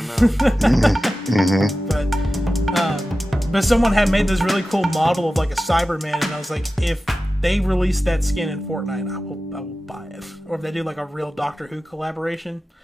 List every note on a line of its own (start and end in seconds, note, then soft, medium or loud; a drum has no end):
0.18 0.84 G1 loud
0.18 5.41 G3 medium
0.18 5.41 D4 medium
0.18 kick loud
0.18 closed hi-hat medium
0.40 closed hi-hat medium
0.40 low woodblock medium
0.61 closed hi-hat medium
0.61 high conga medium
0.73 high conga loud
0.83 0.94 A1 medium
0.83 closed hi-hat medium
0.95 high conga medium
0.95 low woodblock medium
1.04 snare loud
1.04 clap loud
1.04 closed hi-hat medium
1.26 closed hi-hat medium
1.38 high conga medium
1.38 low woodblock medium
1.48 closed hi-hat medium
1.61 low conga loud
1.69 closed hi-hat medium
1.91 2.23 G1 loud
1.91 kick loud
1.91 closed hi-hat medium
2.12 closed hi-hat medium
2.12 low woodblock medium
2.25 2.57 G1 loud
2.25 kick medium
2.34 closed hi-hat medium
2.34 high conga medium
2.47 high conga loud
2.55 2.67 A1 medium
2.55 closed hi-hat medium
2.68 high conga medium
2.68 low woodblock medium
2.77 snare loud
2.77 clap loud
2.77 closed hi-hat medium
2.90 low conga medium
2.99 closed hi-hat medium
3.11 kick medium
3.11 high conga medium
3.20 closed hi-hat medium
3.33 kick loud
3.33 low conga loud
3.42 closed hi-hat medium
3.63 4.29 D1 loud
3.63 kick loud
3.63 closed hi-hat medium
3.85 closed hi-hat medium
3.85 low woodblock medium
4.06 closed hi-hat medium
4.06 high conga medium
4.20 high conga medium
4.28 4.40 F1 loud
4.28 closed hi-hat medium
4.40 high conga medium
4.40 low woodblock medium
4.50 snare loud
4.50 clap medium
4.50 closed hi-hat medium
4.71 closed hi-hat medium
4.84 high conga medium
4.84 low woodblock medium
4.93 closed hi-hat medium
5.05 low conga loud
5.14 closed hi-hat medium
5.36 kick loud
5.36 closed hi-hat medium
5.58 closed hi-hat medium
5.58 low woodblock medium
5.70 kick medium
5.79 closed hi-hat medium
6.01 closed hi-hat soft
6.13 low woodblock medium
6.22 snare loud
6.22 clap medium
6.22 closed hi-hat medium
6.44 closed hi-hat medium
6.56 kick medium
6.65 closed hi-hat medium
6.78 kick loud
6.87 closed hi-hat medium
7.09 8.34 G1 loud
7.09 11.35 G3 medium
7.09 11.35 D4 medium
7.09 kick loud
7.09 clap medium